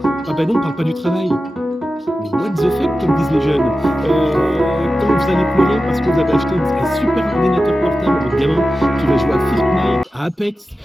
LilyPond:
<<
  \new Staff \with { instrumentName = "Felt piano" } { \time 5/4 \key cis \minor \tempo 4 = 120 cis'8 dis'8 cis'8 b8 e'8 cis'8 b8 dis'8 e'8 cis'8 | gis'8 e'8 cis'8 gis'8 e'8 cis'8 e'8 fis'8 e'8 b8 | cis'8 dis'8 cis'8 b8 e'8 cis'8 b8 dis'8 e'8 b8 | gis'8 e'8 cis'8 gis'8 e'8 cis'8 e'8 fis'8 e'8 b8 | }
  \new Staff \with { instrumentName = "Muted trumpet" } { \time 5/4 \key cis \minor r1 r4 | b4 cis'4 dis'4 dis'4 cis'4~ | cis'4 b4 e'4 cis'8 dis'8 e'8 fis'8 | dis'4. r8 e'4 fis'8 gis'8 fis'4 | }
  \new Staff \with { instrumentName = "Cello" } { \clef bass \time 5/4 \key cis \minor r1 r4 | cis,1~ cis,4~ | cis,1~ cis,4 | cis,1~ cis,4 | }
>>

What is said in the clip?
Ah ben non, on parle pas du travail. Mais what the fuck, comme disent les jeunes. Euh, Quand vous allez pleurer parce que vous avez acheté un super ordinateur portable à votre gamin qui va jouer à Fortnite, à Apex,